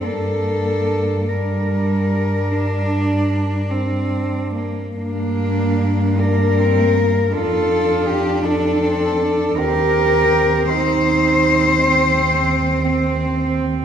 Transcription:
<<
  \new Staff \with { instrumentName = "Cello" } { \time 12/8 \key g \minor \tempo 4. = 53 a'4. bes'2. r4. | d'4. bes'4. a'4 g'8 a'4. | bes'4. c''1 r8 | }
  \new Staff \with { instrumentName = "Cello" } { \time 12/8 \key g \minor d'4. d'1~ d'16 r16 | bes4. d'8 c'8 bes8 f'4. d'8 c'8 d'8 | g'4. ees'4. c'4. c'4. | }
  \new Staff \with { instrumentName = "Cello" } { \time 12/8 \key g \minor bes4. g4. d'4. c'4 bes8 | bes2. d'2. | c'1. | }
  \new Staff \with { instrumentName = "Cello" } { \clef bass \time 12/8 \key g \minor g,1~ g,4.~ g,16 r16 | g,2. f,2. | ees,1. | }
>>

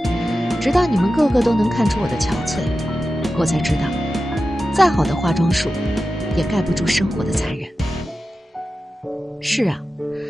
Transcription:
<<
  \new Staff \with { instrumentName = "Lead electric guitar" } { \time 4/4 \key ees \minor \tempo 4 = 132 f''4. aes''8 bes''8 aes''8 bes''8 bes''8~ | bes''16 aes''8. ges''8 ees''8 ees''4 des''8 f''8~ | f''4. aes''8 bes''8 aes''8 f''8 aes''8 | ees''2. r4 |
r1 | }
  \new Staff \with { instrumentName = "Overdriven electric guitar" } { \clef bass \time 4/4 \key ees \minor <bes, f bes d' f'>1 | <ees, bes, ees ges bes ees'>1 | <des aes des' ees' aes'>1 | <aes, ees aes ces' ees'>1 |
<ees, bes, ees ges bes ees'>8 r8 <ees, bes, ees ges bes ees'>8 r2 r8 | }
  \new Staff \with { instrumentName = "Fingered electric bass" } { \clef bass \time 4/4 \key ees \minor bes,,8 bes,8 bes,,8 bes,8 bes,,8 bes,8 bes,,8 bes,8 | ees,,8 ees,8 ees,,8 ees,8 ees,,8 ees,8 ees,,8 ees,,8 | des,8 des,8 des,8 des,8 des,8 des,8 des,8 ees,8 | aes,,8 aes,8 aes,,8 aes,8 aes,,8 ges,,8 f,,8 ees,,8 |
ees,,8 r8 ees,,8 r2 r8 | }
  \new DrumStaff \with { instrumentName = "Drums" } \drummode { \time 4/4 <hh bd>8 hh8 <hh sn>8 <hh bd>8 hh8 hh16 bd16 <hh sn>8 hh8 | <hh bd>8 hh16 bd16 <hh sn>8 hh16 bd16 hh8 hh8 <hh sn>8 hh8 | <hh bd>8 hh8 <hh sn>8 <hh bd>8 hh8 hh16 bd16 <hh sn>8 hh8 | <hh bd>8 hh16 bd16 <hh sn>8 hh16 bd16 hh8 hh8 <hh sn>8 hh8 |
<bd sn>4 <cymc bd>4 r4 r4 | }
>>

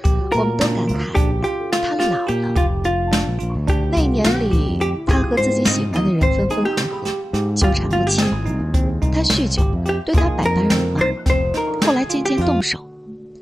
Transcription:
<<
  \new Staff \with { instrumentName = "Hollow-body jazz guitar" } { \time 9/8 \key g \phrygian \tempo 4. = 71 r8 bes'4. g'8 g'8 f'8 f'8 g'8 | f'8 f'4 r8 g'4 g'4 g'8 | aes'8 c''8 ees''8 ees''8 c''8 aes'16 g'4.~ g'16 | f'8 f'16 g'16 aes'2. g'8 |
aes'8 bes'4 c''8 c''8 bes'8 aes'8. g'16 f'8 | }
  \new Staff \with { instrumentName = "Tine electric piano" } { \time 9/8 \key g \phrygian g'4 d'8 f'8 d'8 f'4 g'8 g'8 | g'4 d'8 f'8 d'8 f'4 g'8 g'8 | g'4 c'8 ees'8 c'8 ees'4 g'8 g'8 | g'4 c'8 ees'8 c'8 ees'4 g'8 g'8 |
f'4 c'8 ees'8 c'8 ees'4 f'8 f'8 | }
  \new Staff \with { instrumentName = "Grand piano" } { \time 9/8 \key g \phrygian r1 r8 | r1 r8 | <g c' f'>1~ <g c' f'>8 | <aes c' f'>1~ <aes c' f'>8 |
<f bes ees'>1~ <f bes ees'>8 | }
  \new Staff \with { instrumentName = "Fingered electric bass" } { \clef bass \time 9/8 \key g \phrygian bes,,16 r16 bes,8 bes,8 d,16 r16 bes,,8 r4. bes,8 | f,,4~ f,,16 bes,,16 bes,,16 d,8. c,8 bes,,8 bes,,16 f,8 r16 | aes,,16 r16 aes,8 aes,8 ees,16 r16 aes,,8 r4. aes,8 | g,,4~ g,,16 aes,,16 c,16 ees,8. c,8 c,8 aes,,16 f,8 r16 |
f,,16 r16 f,8 f,8 c,16 r16 f,,8 r4. f,8 | }
  \new DrumStaff \with { instrumentName = "Drums" } \drummode { \time 9/8 <hh bd>8 hh8 <hh sn>8 hh8 <hh bd>8 hh8 <hh sn>8 <hh sn>8 hh8 | <hh bd>8 hh8 <hh sn>8 hh8 <hh bd>8 <hh bd sn>8 <hh sn>8 <hh bd>8 hh8 | <hh bd>8 hh8 <hh sn>8 hh8 <hh bd>8 hh8 <hh sn>8 <hh sn>8 <hh sn>8 | <hh bd>8 hh8 <hh sn>8 hh8 <hh bd>8 <hh bd>8 <hh sn>8 <hh bd>8 hh8 |
<hh bd>8 hh8 <hh sn>8 hh8 <hh bd sn>8 <hh sn>8 <hh sn>8 hh8 hh8 | }
>>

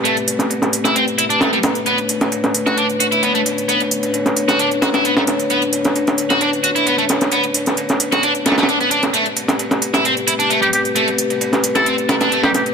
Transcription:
<<
  \new Staff \with { instrumentName = "Muted trumpet" } { \time 4/4 \key b \phrygian \tempo 4 = 132 r1 | r1 | r1 | r1 |
r1 | r2. r16 g'16 g'16 r16 | r4. r16 a'16 r4 r16 g'16 g'16 r16 | }
  \new Staff \with { instrumentName = "Analog synth pad" } { \time 4/4 \key b \phrygian << { <a b'>1~ | <a b'>1~ | <a b'>1~ | <a b'>1~ |
<a b'>1 | <a b'>1~ | <a b'>1 | } \\ { <c' g'>2.~ <c' g'>8 <d' cis''>8~ | <d' cis''>1~ | <d' cis''>1~ | <d' cis''>1~ |
<d' cis''>1 | <c' g'>1~ | <c' g'>1 | } >> }
  \new Staff \with { instrumentName = "Distorted electric guitar" } { \time 4/4 \key b \phrygian a16 r4. e'16 c'16 r16 e'16 d'16 a16 g16 r8 | b16 r4. fis'16 d'16 r16 fis'16 e'16 b16 a16 r8 | b16 r4. fis'16 d'16 r16 fis'16 e'16 b16 a16 r8 | b16 r4. fis'16 d'16 r16 fis'16 e'16 b16 a16 r8 |
b16 r4. fis'16 d'16 r16 a16 a16 d'16 b16 d'16 r16 | a16 r4. e'16 c'16 r16 e'16 d'16 a16 g16 r8 | a16 r4. e'16 c'16 r16 e'16 d'16 a16 g16 r8 | }
  \new DrumStaff \with { instrumentName = "Drums" } \drummode { \time 4/4 <hh cymr>16 hh16 <hh cymr>16 <hh sn>16 <hh cymr>16 <hh sn>16 <hh cymr>16 <hh sn>16 <hh cymr>16 hh16 <hh cymr>16 hh16 <hh sn>16 hh16 <hh cymr sn>16 hh16 | <hh cymr>16 hh16 <hh cymr>16 <hh sn>16 <hh cymr>16 <hh sn>16 <hh cymr>16 <hh sn>16 <hh cymr>16 hh16 <hh cymr>16 hh16 <hh cymr>16 hh16 <hh cymr>16 hh16 | <hh cymr>16 <hh cymr>16 hh16 <hh cymr>16 <hh cymr>16 <hh sn>16 <hh cymr>16 <hh sn>16 <hh cymr>16 hh16 <hh cymr sn>16 <hh sn>16 <hh cymr>16 <hh cymr sn>16 <hh sn>16 <hh cymr>16 | <hh cymr>16 hh16 <hh cymr>16 <hh sn>16 <hh cymr>16 <hh sn>16 <hh cymr>16 <hh sn>16 <hh cymr>16 hh16 <hh cymr>16 hh16 <hh cymr>16 hh16 <hh cymr sn>16 <hh sn>16 |
<hh cymr>16 hh16 <hh cymr>16 <hh sn>16 <hh cymr>16 <hh sn>16 <hh cymr>16 <hh sn>16 <hh cymr>16 hh16 <hh cymr sn>32 <cymr sn>32 <hh cymr sn>32 <cymr sn>32 <hh cymr>16 hh16 <hh cymr>16 <hh sn>16 | <hh cymr>16 hh16 <hh cymr>16 <hh sn>16 <hh cymr>16 <hh sn>16 <hh cymr>16 <hh sn>16 <hh cymr>16 hh16 <hh cymr>16 hh16 <hh cymr>16 hh16 <hh cymr>16 hh16 | <hh cymr>16 <hh cymr>16 hh16 <hh cymr>16 <hh cymr>16 <hh sn>16 <hh cymr>16 <hh sn>16 <hh cymr>16 hh16 <hh cymr sn>16 <hh sn>16 <hh cymr>16 <hh cymr sn>16 <hh sn>16 <hh cymr>16 | }
>>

